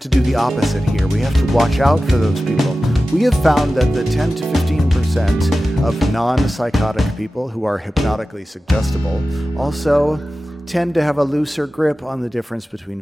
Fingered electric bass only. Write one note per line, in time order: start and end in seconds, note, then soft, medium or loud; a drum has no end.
0.12 0.33 C#2 medium
0.62 0.83 G#1 medium
0.87 1.35 G#1 medium
1.35 1.46 C#2 medium
1.49 1.69 G#1 medium
1.72 muted fingered electric bass stroke soft
1.84 1.95 F#2 medium
2.09 2.30 F#2 loud
2.57 2.68 C#3 medium
2.82 3.03 A#2 medium
3.32 3.53 C#2 medium
3.57 3.67 G#1 medium
3.70 muted fingered electric bass stroke soft
3.81 3.91 A1 medium
4.06 4.26 A1 medium
4.55 4.75 E2 medium
4.78 5.27 E2 medium
5.27 5.38 A1 medium
5.39 5.60 E2 medium
5.76 5.87 D2 medium
6.01 6.10 A1 medium
6.37 6.46 A1 medium
6.74 6.83 A1 medium
6.99 7.08 A1 loud
7.97 8.10 C#2 medium
8.70 12.32 C#2 medium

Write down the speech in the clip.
to do the opposite here. We have to watch out for those people. We have found that the 10 to 15% of non psychotic people who are hypnotically suggestible also tend to have a looser grip on the difference between